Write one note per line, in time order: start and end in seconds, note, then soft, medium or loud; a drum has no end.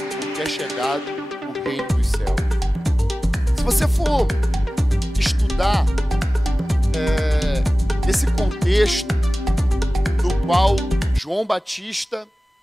0.00 0.94 C4 medium
0.00 0.97 D4 medium
0.00 0.94 G4 loud
0.00 0.94 D5 medium
0.00 0.94 G5 medium
0.00 riser medium
0.11 0.19 G1 loud
0.11 0.15 G4 loud
0.11 0.18 G4 medium
0.11 shaker soft
0.22 0.32 G1 loud
0.22 0.29 D4 medium
0.22 0.30 G4 medium
0.22 closed hi-hat medium
0.35 0.43 G1 loud
0.35 0.39 G4 loud
0.35 0.42 G4 medium
0.35 shaker soft
0.46 0.53 D4 medium
0.46 0.54 G4 medium
0.46 finger snap medium
0.46 shaker medium
0.59 0.66 G4 medium
0.59 0.63 G4 loud
0.59 shaker soft
0.70 0.80 G1 loud
0.70 0.77 D4 medium
0.70 0.78 G4 medium
0.70 closed hi-hat medium
0.83 0.90 G4 medium
0.83 0.87 G4 loud
0.83 shaker soft
0.94 1.01 D4 medium
1.07 1.11 G4 loud
1.18 1.25 D4 medium
1.31 1.35 G4 loud
1.42 1.49 D4 medium
1.55 1.59 G4 loud
1.66 1.73 D4 medium
1.66 cross-stick medium
1.79 1.83 G4 loud
1.79 cross-stick medium
1.90 11.19 C4 medium
1.90 1.97 G4 loud
1.90 kick loud
1.90 high conga soft
1.90 shaker medium
2.03 2.11 G1 loud
2.03 11.19 D5 loud
2.03 shaker soft
2.14 2.24 G1 loud
2.14 cross-stick medium
2.14 closed hi-hat loud
2.27 2.35 G1 loud
2.27 2.34 G4 medium
2.27 2.29 A#4 medium
2.27 cowbell medium
2.27 shaker soft
2.35 2.45 D4 medium
2.35 11.19 G4 medium
2.35 2.46 G4 medium
2.35 finger snap medium
2.35 kick loud
2.35 high conga medium
2.35 shaker medium
2.51 2.55 G4 loud
2.51 cross-stick medium
2.51 shaker soft
2.58 2.72 G1 loud
2.58 10.28 G5 medium
2.58 closed hi-hat loud
2.58 cowbell medium
2.75 high conga soft
2.86 2.89 D4 medium
2.86 kick loud
2.86 shaker medium
2.99 3.07 G2 medium
2.99 3.34 A#4 medium
2.99 shaker soft
3.10 3.17 G4 loud
3.10 closed hi-hat medium
3.23 3.31 G1 medium
3.23 high conga medium
3.23 shaker soft
3.34 finger snap medium
3.34 kick loud
3.34 shaker medium
3.47 3.55 C2 medium
3.47 3.49 A#4 medium
3.47 shaker soft
3.58 3.68 D1 loud
3.58 3.65 D4 medium
3.58 closed hi-hat medium
3.58 high conga soft
3.71 3.79 G1 medium
3.71 3.75 G4 loud
3.71 shaker soft
3.82 kick loud
3.82 shaker medium
3.95 4.03 G1 loud
3.95 shaker soft
4.06 4.16 G1 loud
4.06 4.09 D4 medium
4.06 cross-stick medium
4.06 closed hi-hat loud
4.06 high conga medium
4.19 4.27 G1 loud
4.19 4.67 A#4 medium
4.19 cowbell medium
4.19 shaker soft
4.30 4.37 G4 loud
4.30 finger snap loud
4.30 kick loud
4.30 shaker medium
4.43 cross-stick medium
4.43 high conga soft
4.43 shaker soft
4.54 4.64 G1 loud
4.54 closed hi-hat loud
4.54 cowbell loud
4.67 4.69 A#4 medium
4.78 4.85 D4 medium
4.78 kick loud
4.78 shaker medium
4.91 4.99 G2 medium
4.91 4.95 G4 loud
4.91 high conga medium
4.91 shaker soft
5.02 closed hi-hat medium
5.15 5.23 G1 loud
5.15 shaker soft
5.26 5.29 D4 medium
5.26 finger snap loud
5.26 kick loud
5.26 high conga soft
5.26 shaker medium
5.39 5.47 C2 medium
5.39 shaker soft
5.50 5.60 D1 loud
5.50 5.57 G4 loud
5.50 closed hi-hat medium
5.63 5.71 G1 medium
5.63 cowbell medium
5.63 shaker soft
5.74 kick loud
5.74 high conga medium
5.74 shaker medium
5.87 5.95 G1 loud
5.87 5.89 A#4 medium
5.87 shaker soft
5.98 6.08 G1 loud
5.98 6.05 D4 medium
5.98 cross-stick medium
5.98 closed hi-hat loud
6.11 6.19 G1 loud
6.11 6.15 G4 loud
6.11 cowbell medium
6.11 high conga soft
6.11 shaker soft
6.22 finger snap loud
6.22 kick loud
6.22 shaker medium
6.35 cross-stick medium
6.35 shaker soft
6.46 6.56 G1 loud
6.46 6.49 D4 medium
6.46 closed hi-hat loud
6.46 cowbell medium
6.59 high conga medium
6.70 6.77 G4 medium
6.70 kick loud
6.70 shaker medium
6.83 6.91 G2 medium
6.83 shaker soft
6.94 closed hi-hat loud
6.94 high conga soft
7.07 7.15 G1 loud
7.07 7.09 A#4 medium
7.07 shaker soft
7.18 7.25 D4 medium
7.18 finger snap loud
7.18 kick loud
7.18 shaker medium
7.31 7.39 C2 medium
7.31 7.35 G4 loud
7.31 shaker soft
7.42 7.52 D1 loud
7.42 closed hi-hat loud
7.42 high conga medium
7.55 7.63 G1 medium
7.55 shaker soft
7.66 7.69 D4 medium
7.66 kick loud
7.66 shaker medium
7.79 7.87 G1 loud
7.79 high conga soft
7.79 shaker soft
7.90 8.00 G1 loud
7.90 7.97 G4 loud
7.90 cross-stick medium
7.90 closed hi-hat loud
8.03 8.11 G1 loud
8.03 cowbell medium
8.03 shaker soft
8.14 finger snap medium
8.14 kick loud
8.14 shaker medium
8.27 8.29 A#4 medium
8.27 cross-stick medium
8.27 high conga medium
8.27 shaker soft
8.38 8.48 G1 loud
8.38 8.45 D4 medium
8.38 closed hi-hat loud
8.38 cowbell medium
8.51 8.55 G4 loud
8.62 kick loud
8.62 high conga soft
8.62 shaker medium
8.75 shaker soft
8.86 8.90 F4 medium
8.86 closed hi-hat medium
8.99 shaker soft
9.10 9.14 G4 medium
9.10 finger snap medium
9.10 kick loud
9.10 high conga medium
9.10 shaker medium
9.23 9.27 D5 loud
9.23 shaker soft
9.34 closed hi-hat medium
9.47 9.55 G1 loud
9.47 9.51 G4 medium
9.47 cowbell medium
9.47 high conga soft
9.47 shaker soft
9.58 9.65 D4 medium
9.58 kick loud
9.58 high conga soft
9.58 shaker medium
9.71 9.79 G1 loud
9.71 9.75 G4 loud
9.71 shaker soft
9.82 9.92 G1 loud
9.82 cross-stick medium
9.82 closed hi-hat medium
9.95 10.03 G1 loud
9.95 10.02 G4 medium
9.95 cowbell medium
9.95 shaker soft
10.06 10.10 F4 medium
10.06 10.14 G4 medium
10.06 finger snap medium
10.06 kick loud
10.06 high conga medium
10.06 shaker medium
10.19 cross-stick medium
10.19 shaker soft
10.26 10.40 G1 loud
10.26 10.37 G4 loud
10.26 10.50 A#4 medium
10.26 11.19 C6 medium
10.26 closed hi-hat medium
10.26 cowbell medium
10.43 high conga soft
10.54 kick loud
10.54 shaker medium
10.67 10.75 G2 medium
10.67 10.69 A#4 medium
10.67 shaker soft
10.78 10.85 D4 medium
10.78 closed hi-hat medium
10.91 10.99 G1 medium
10.91 10.95 G4 loud
10.91 high conga medium
10.91 shaker soft
11.02 finger snap medium
11.02 kick loud
11.02 shaker medium
11.15 11.19 C2 medium
11.15 shaker soft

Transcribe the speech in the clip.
porque é chegado o reino dos céus. Se você for estudar é, esse contexto no qual João Batista